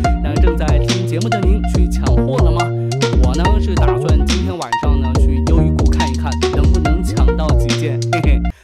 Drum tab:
HH |x--------x--------x-----x--------x--x-----------|x--------x--------x-----x--------x--x-----x--x--|x--------x--------x-----x--------x--x-----------|x--------x--------x-x-x-x-x-x----x--x-----o--x--|
CP |------------------------x-----------------------|------------------------------------x-----------|------------------------x-----------------------|------------------------------------x-----------|
SD |------------------------o-----------------------|------------------------------------o-----------|------------------------o-----------------------|------------------------o-----------o-----------|
BD |o--------o--------o--------------------o--------|o--------o--------o--------------------o--o-----|o--------o--------o--------------------o--------|o--------o--------o--------------------o--o-----|

HH |x--------x--------x-----x--------x--x-----------|
CP |------------------------x-----------------------|
SD |------------------------o-----------------------|
BD |o--------o--------o--------------------o--------|